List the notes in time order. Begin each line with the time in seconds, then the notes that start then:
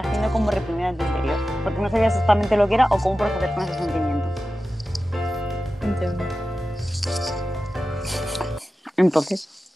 0.03 C2 C3 F4 G4 A#4 C5 G5, cajon bass
0.31 cajon slap
0.52 A#1, cajon bass, cajon slap
0.80 cajon slap
0.99 C2 C3 E4 G4 A#4 C5 G5, cajon bass
1.26 E4 G4 A#4 C5 A5, cajon slap
1.48 G1 C5 A5, cajon slap
1.62 cajon slap
1.75 D5 A#5, cajon slap
1.95 F1 A4 C5 E5, cajon bass
2.02 F5
2.22 cajon slap
2.43 A1, cajon slap
2.71 C6, cajon slap
2.91 C2 A5, cajon bass, cajon slap
3.19 A4 C5 C#5 G5, cajon slap
3.26 D5, cajon slap
3.40 D2 F5 G5, cajon slap
3.67 A4 D5 F5, cajon slap
3.78 cajon slap
3.88 F1 C4 F4 A4 F5, cajon bass
4.16 cajon slap
4.37 A1, cajon slap
4.65 cajon bass
4.86 F1, cajon bass, cajon slap
5.01 cajon slap
5.12 C4 F4 A4 F5, cajon slap
5.34 G1, cajon slap
5.50 cajon slap
5.62 cajon bass, cajon slap
5.81 F1 C4 F4 A4 E5, cajon bass
6.09 G1, cajon slap
6.19 C4 F4 A4 E5
6.30 A1, cajon slap
6.58 cajon bass
6.79 F1, cajon bass
7.05 C4 F4 A4 D5, cajon slap
7.27 G1 C5 A5, cajon slap
7.54 E5 C6, cajon bass
7.74 F#1 C4 F#4 A4 D5, cajon bass
8.02 G1, cajon slap
8.12 C4 F#4 A4 D5
8.23 A1, cajon slap
8.51 cajon bass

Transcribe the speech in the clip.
has tenido como reprimida en tu interior porque no sabías exactamente lo que era o cómo proceder con ese sentimiento. Entiendo. Entonces,